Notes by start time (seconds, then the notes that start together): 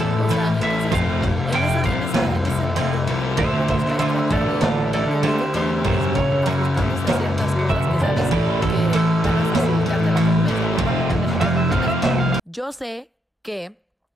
Already playing: E2
0.00 A2 E3 A4, muted clean electric guitar stroke
0.15 A2
0.30 A2 E3 A3 C#4 E4, ride
0.61 A1 A2 E3 A3 E5, ride
0.91 F1 F2 C3 F3 A3 C4 F4 F5, kick, ride
1.07 F3 A3 C4 F4
1.23 F2 C3, kick, ride
1.38 F1
1.52 F2 C3 F3 A3 C4 F4 G5, ride
1.84 C2 F2 C3 F3 F5, kick, ride
2.14 C2 F2 C3 F3 A3 C4 F4, snare, ride
2.45 F2 C3, muted clean electric guitar stroke, ride
2.63 F2
2.76 F2 C3 F3 A3 C4 F4, ride
3.07 C2 F2 C3 F3, ride
3.37 D2 D3 A3 D4 F4 C5 E5, kick, ride
3.41 A3 D4
3.53 D3 A3 D4 F4
3.68 D3 A3 C5 E5, kick, ride
3.85 D2, snare
3.99 D3 A3 D4 F4 C5 E5, ride
4.30 A1 D3 A3 D4 A4 D5, kick, ride
4.61 A1 D3 A3 D4 F4 A4 D5, snare, ride
4.92 D3 A3 A4 D5, muted clean electric guitar stroke, ride
5.07 D3
5.23 D3 A3 D4 F4 G4 C5, ride
5.54 E2 D3 A3 D4 G4 C5, ride
5.84 F#2 C#3 F#3 A#3 C#4 F#4 G4 C5, kick, ride
6.00 F#3 A#3 C#4 F#4
6.15 F#2 C#3 C#5, kick, ride
6.32 F#2
6.46 F#2 C#3 F#3 A#3 C#4 F#4, ride
6.77 C#2 F#2 C#3 F#3, kick, ride
7.07 C#2 F#2 C#3 F#3 A#3 C#4 F#4, snare, ride
7.38 C#3, muted clean electric guitar stroke, ride
7.42 F#2
7.55 F#3
7.69 F#2 F#3 A#3 C#4 F#4 E5, kick
7.74 F#2 C#3
7.87 E2
8.00 C#2 F#2 C#3 F#3 D5, mid tom
8.16 A#1, snare
8.31 A1 A2 E3 A3 C#4 E4, kick, ride
8.47 E3 A3 C#4 E4
8.62 A2 E3 A4, kick, ride
8.77 A1
8.93 A2 E3 A3 C#4 E4 A4, ride
9.24 E2 A2 E3 A3, kick, ride
9.53 E2 A2 E3 A3 C#4 E4, snare, ride
9.85 A2 E3, muted clean electric guitar stroke, ride
10.01 A2
10.16 A2 E3 A3 C#4 E4, ride
10.47 A1 A2 E3 A3, ride
10.78 F1 F2 C3 F3 A3 C4 F4, kick, ride
10.93 F3 A3 C4 F4
11.10 F2 C3 F3 A3, kick, ride
11.25 F1, snare
11.40 F2 C3 F3 A3 C4 F4 F5, ride
11.57 E5
11.71 C2 F2 C3 F3 A3 C4 F5, kick, ride
11.88 F5
12.02 C2 F2 C3 F3 A3 C4 F4 E5, snare, ride
12.18 F5
12.32 F2 C3 F3 A3 F5, muted clean electric guitar stroke, ride